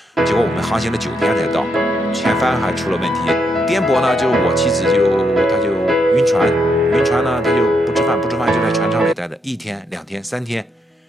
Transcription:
0.17 2.21 E2 medium
0.17 2.21 B2 soft
0.17 4.29 G#3 medium
0.17 4.29 B3 medium
0.17 4.29 E4 medium
0.17 0.97 E4 medium
0.17 0.98 G#4 medium
0.17 0.98 B4 medium
1.21 1.62 E4 medium
1.21 1.62 G#4 medium
1.21 1.62 B4 medium
1.74 2.14 E4 medium
1.74 2.14 G#4 medium
1.74 2.15 C#5 medium
2.24 4.29 E2 medium
2.24 4.29 B2 medium
2.24 3.05 E4 medium
2.24 3.06 G#4 medium
2.24 3.06 B4 medium
3.04 3.28 B5 medium
3.28 3.69 E4 medium
3.28 3.55 G#4 medium
3.28 3.55 B4 medium
3.28 3.53 G#5 medium
3.55 3.79 E5 medium
3.82 3.95 G#4 soft
3.82 4.06 E5 medium
3.94 4.07 B4 soft
3.94 4.07 G#5 medium
4.07 4.31 D#5 medium
4.07 4.19 F#5 medium
4.20 4.32 B4 soft
4.20 4.45 G#5 soft
4.32 6.37 E2 medium
4.32 6.37 B2 medium
4.32 4.73 E4 medium
4.32 4.73 G#4 medium
4.32 4.74 B4 medium
4.32 4.82 C#5 loud
4.84 5.24 E4 medium
4.84 5.25 G#4 medium
4.84 5.25 B4 medium
4.84 5.40 B4 medium
5.36 5.77 E4 medium
5.36 5.77 G#4 medium
5.36 5.77 B4 medium
5.36 5.89 C#5 medium
5.88 6.28 E4 medium
5.88 6.29 G#4 medium
5.88 6.29 B4 medium
5.88 6.43 B4 medium
6.40 8.44 E2 medium
6.40 8.44 B2 medium
6.40 6.80 E4 medium
6.40 6.81 G#4 medium
6.40 6.93 G#4 medium
6.40 6.81 B4 medium
6.92 7.32 E4 medium
6.92 7.33 G#4 medium
6.92 7.41 G#4 medium
6.92 7.00 B4 medium
7.00 7.36 C#5 medium
7.44 7.84 E4 medium
7.44 7.85 G#4 medium
7.44 8.19 G#4 medium
7.44 7.85 B4 medium
7.95 8.36 E4 medium
7.95 8.36 G#4 medium
7.95 8.36 C#5 medium
8.47 9.13 A2 medium
8.47 9.13 E3 medium
8.47 8.87 E4 medium
8.47 8.88 A4 medium
8.47 8.88 C#5 medium
8.75 8.98 C#5 loud
8.99 9.13 E4 medium
8.99 9.13 A4 medium
8.99 9.13 B4 loud
8.99 9.13 C#5 medium

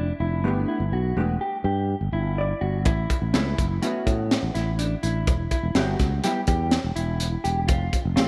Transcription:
0.00 0.10 F1 medium
0.00 0.12 D4 medium
0.20 0.44 F1 medium
0.20 0.51 E4 medium
0.44 0.64 G1 medium
0.44 0.78 A3 medium
0.44 0.78 B3 medium
0.44 0.78 D4 medium
0.44 0.78 G4 medium
0.68 0.84 E4 medium
0.80 0.90 G1 medium
0.92 1.12 B1 medium
0.92 1.24 F#4 medium
1.16 1.36 E1 medium
1.16 1.34 A3 medium
1.16 1.34 B3 medium
1.16 1.34 D4 medium
1.16 1.34 G4 medium
1.41 1.56 G4 medium
1.64 1.94 G2 medium
1.64 1.96 G4 medium
2.01 2.11 G1 medium
2.12 2.52 G1 medium
2.12 2.44 E4 medium
2.38 2.83 D5 medium
2.61 2.86 G1 medium
2.61 2.77 F#4 medium
2.85 3.05 A1 medium
2.85 3.17 E4 medium
2.85 kick loud
2.85 closed hi-hat medium
3.10 kick medium
3.10 closed hi-hat medium
3.22 3.32 A1 medium
3.34 3.53 C#2 medium
3.34 3.51 A3 medium
3.34 3.51 B3 medium
3.34 3.51 C#4 medium
3.34 3.65 E4 medium
3.34 3.51 E4 medium
3.34 snare loud
3.34 closed hi-hat medium
3.58 3.78 F#1 medium
3.58 kick medium
3.58 closed hi-hat medium
3.82 4.50 A3 medium
3.82 4.50 B3 medium
3.82 4.50 C#4 medium
3.82 4.50 E4 medium
3.82 4.14 F#4 medium
3.82 closed hi-hat medium
4.07 4.36 A2 medium
4.07 kick medium
4.07 closed hi-hat medium
4.31 snare loud
4.31 closed hi-hat medium
4.43 4.52 A1 medium
4.55 4.94 A1 medium
4.55 4.70 E4 medium
4.55 snare soft
4.55 closed hi-hat medium
4.79 4.94 D4 medium
4.79 closed hi-hat medium
5.03 5.27 A1 medium
5.03 5.34 E4 medium
5.03 closed hi-hat medium
5.27 5.47 E1 medium
5.27 kick loud
5.27 closed hi-hat medium
5.51 5.67 E4 medium
5.51 kick medium
5.51 closed hi-hat medium
5.63 5.73 E1 medium
5.75 5.95 G1 medium
5.75 5.93 G3 medium
5.75 5.93 B3 medium
5.75 5.93 E4 medium
5.75 6.07 F#4 medium
5.75 5.93 G4 medium
5.75 snare loud
5.75 closed hi-hat medium
5.99 6.19 C#2 medium
5.99 kick medium
5.99 snare soft
5.99 closed hi-hat medium
6.24 6.41 G3 medium
6.24 6.41 B3 medium
6.24 6.41 E4 medium
6.24 6.40 G4 medium
6.24 6.41 G4 medium
6.24 snare soft
6.24 closed hi-hat medium
6.47 6.77 E2 medium
6.47 6.79 G4 medium
6.47 kick medium
6.47 closed hi-hat medium
6.71 snare loud
6.71 closed hi-hat medium
6.84 6.94 E1 medium
6.96 7.35 E1 medium
6.96 7.27 E4 medium
6.96 closed hi-hat medium
7.20 closed hi-hat medium
7.44 7.69 E1 medium
7.44 7.60 G4 medium
7.44 closed hi-hat medium
7.68 7.88 F1 medium
7.68 7.99 F4 medium
7.68 kick loud
7.68 closed hi-hat medium
7.93 kick medium
7.93 closed hi-hat medium
8.05 8.15 F1 medium
8.16 8.28 A1 medium
8.16 8.28 A3 medium
8.16 8.28 C4 medium
8.16 8.28 F4 medium
8.16 8.28 G4 medium
8.16 snare loud
8.16 closed hi-hat medium

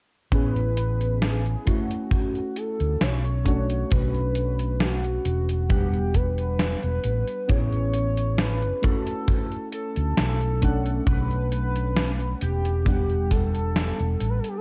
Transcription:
0.31 1.54 A1 medium
0.31 1.58 B3 medium
0.31 1.58 C#4 medium
0.31 1.59 E4 medium
0.31 1.59 G#4 medium
0.31 1.24 B4 loud
0.31 kick loud
0.31 closed hi-hat soft
0.56 closed hi-hat soft
0.77 closed hi-hat medium
1.01 closed hi-hat soft
1.22 1.69 G#4 medium
1.22 snare loud
1.22 closed hi-hat soft
1.46 closed hi-hat soft
1.65 3.37 A3 medium
1.65 3.38 C#4 medium
1.65 3.38 E4 medium
1.65 2.59 F#4 loud
1.65 3.38 F#4 medium
1.65 kick medium
1.65 closed hi-hat medium
1.91 closed hi-hat soft
2.11 kick loud
2.11 closed hi-hat soft
2.35 closed hi-hat soft
2.56 3.03 A4 medium
2.56 closed hi-hat medium
2.80 2.96 D2 medium
2.80 closed hi-hat soft
3.01 3.82 B1 medium
3.01 3.93 C#5 loud
3.01 snare loud
3.01 closed hi-hat soft
3.25 closed hi-hat soft
3.44 5.61 A3 medium
3.44 5.61 C#4 medium
3.44 5.62 D4 medium
3.44 5.62 F#4 medium
3.44 kick medium
3.44 closed hi-hat medium
3.70 closed hi-hat soft
3.91 5.17 B1 medium
3.91 4.83 B4 loud
3.91 kick loud
3.91 closed hi-hat soft
4.14 closed hi-hat soft
4.35 closed hi-hat medium
4.59 closed hi-hat soft
4.80 5.70 F#4 medium
4.80 snare loud
4.80 closed hi-hat soft
5.04 closed hi-hat soft
5.25 6.73 E1 medium
5.25 closed hi-hat medium
5.49 closed hi-hat soft
5.69 7.40 G3 medium
5.69 7.41 B3 medium
5.69 7.41 D4 medium
5.69 6.17 G4 medium
5.69 7.42 F#5 medium
5.69 kick loud
5.69 closed hi-hat medium
5.93 closed hi-hat soft
6.14 7.51 B4 loud
6.14 kick medium
6.14 closed hi-hat medium
6.38 closed hi-hat soft
6.59 snare loud
6.59 closed hi-hat soft
6.83 6.99 E1 medium
6.83 closed hi-hat soft
7.04 7.22 A1 medium
7.04 closed hi-hat medium
7.27 closed hi-hat soft
7.48 8.71 A1 medium
7.48 8.74 B3 medium
7.48 8.75 C#4 medium
7.48 8.75 E4 medium
7.48 8.76 G#4 medium
7.48 8.41 C#5 loud
7.48 kick loud
7.48 closed hi-hat soft
7.72 closed hi-hat soft
7.94 closed hi-hat medium
8.17 closed hi-hat soft
8.38 8.83 B4 loud
8.38 snare loud
8.38 closed hi-hat soft
8.62 closed hi-hat soft
8.82 10.53 A3 medium
8.82 10.54 C#4 medium
8.82 10.54 E4 medium
8.82 10.55 F#4 medium
8.82 9.69 A4 loud
8.82 kick loud
8.82 closed hi-hat medium
9.07 closed hi-hat soft
9.28 kick loud
9.28 closed hi-hat soft
9.52 closed hi-hat soft
9.72 11.03 A4 loud
9.72 closed hi-hat medium
9.96 10.12 D2 medium
9.96 closed hi-hat soft
10.17 10.99 B1 medium
10.17 snare loud
10.17 closed hi-hat medium
10.41 closed hi-hat soft
10.61 12.77 A3 medium
10.61 12.78 C#4 medium
10.61 12.78 D4 medium
10.61 12.79 F#5 medium
10.61 kick medium
10.61 closed hi-hat medium
10.86 closed hi-hat soft
11.07 12.33 B1 medium
11.07 12.38 B4 loud
11.07 kick loud
11.07 closed hi-hat soft
11.31 closed hi-hat soft
11.52 closed hi-hat medium
11.76 closed hi-hat soft
11.96 snare loud
11.96 closed hi-hat soft
12.20 closed hi-hat soft
12.41 13.90 E1 medium
12.41 13.33 G4 loud
12.41 closed hi-hat medium
12.65 closed hi-hat soft
12.85 14.56 G3 medium
12.85 14.57 B3 medium
12.85 14.57 D4 medium
12.85 14.58 F#5 medium
12.85 kick loud
12.85 closed hi-hat soft
13.10 closed hi-hat soft
13.31 14.31 A4 loud
13.31 kick medium
13.31 closed hi-hat medium
13.55 closed hi-hat soft
13.76 snare loud
13.76 closed hi-hat soft
13.99 14.15 E1 medium
13.99 closed hi-hat soft
14.20 14.38 A1 medium
14.20 closed hi-hat medium
14.29 14.41 B4 medium
14.39 14.50 A4 medium
14.44 closed hi-hat soft
14.48 14.59 G4 medium
14.57 14.60 A4 medium

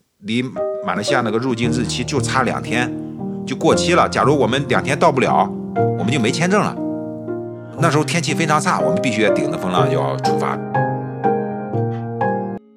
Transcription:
0.56 1.06 G4 medium
0.56 1.05 D#5 medium
1.08 3.67 F4 soft
1.08 3.66 D5 medium
1.63 3.67 D#2 soft
2.15 3.67 A#2 soft
2.67 3.67 D#3 soft
3.19 3.69 G3 soft
3.71 5.73 F2 medium
3.71 5.73 F4 medium
3.71 5.83 C5 medium
4.23 5.73 C3 soft
4.75 5.74 F3 soft
5.27 5.76 G3 soft
5.76 7.74 A#2 medium
5.76 8.74 A#4 medium
5.76 8.87 F5 medium
6.28 7.74 F3 soft
6.76 7.75 D#4 soft
7.28 7.77 F4 soft
7.78 9.73 C3 medium
8.28 9.72 G3 soft
8.79 9.74 C4 soft
8.79 9.25 G4 medium
8.79 9.30 D#5 medium
9.28 9.76 D#4 soft
9.28 9.73 F4 medium
9.28 9.73 D5 medium
9.77 10.73 C3 medium
9.77 10.22 G#4 medium
9.77 10.26 D#5 medium
10.24 11.23 G#3 soft
10.24 10.71 A#4 medium
10.24 10.75 G5 medium
10.74 11.70 C3 soft
10.74 11.21 C5 medium
10.74 11.20 G#5 medium
11.24 11.71 G#3 soft
11.24 12.17 A#4 medium
11.24 12.24 G5 medium
11.73 12.58 A#2 medium
12.21 12.58 G3 soft
12.21 12.58 C5 medium
12.21 12.58 G#5 medium

